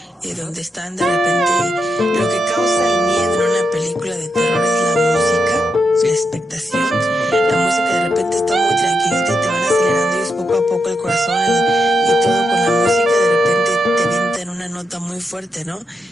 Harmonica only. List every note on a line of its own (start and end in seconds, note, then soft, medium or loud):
1.02 1.44 D5 medium
1.44 1.63 C5 medium
1.61 1.81 F5 medium
1.80 2.03 D5 medium
2.02 2.23 C5 medium
2.21 3.93 D5 medium
4.37 4.59 C5 medium
4.57 4.94 D5 medium
4.96 5.17 F5 medium
5.15 5.72 D5 medium
6.72 6.90 C5 medium
6.91 7.30 D5 medium
7.32 7.51 F5 medium
7.51 8.09 F5 medium
8.52 9.09 G5 loud
9.11 9.32 F5 medium
9.30 9.52 D5 medium
9.50 9.71 C5 medium
9.69 10.27 D5 medium
11.09 11.27 F5 medium
11.28 12.42 G5 loud
12.47 12.70 G5 medium
12.69 12.88 D5 medium
12.87 13.05 F5 medium
13.06 14.37 D5 loud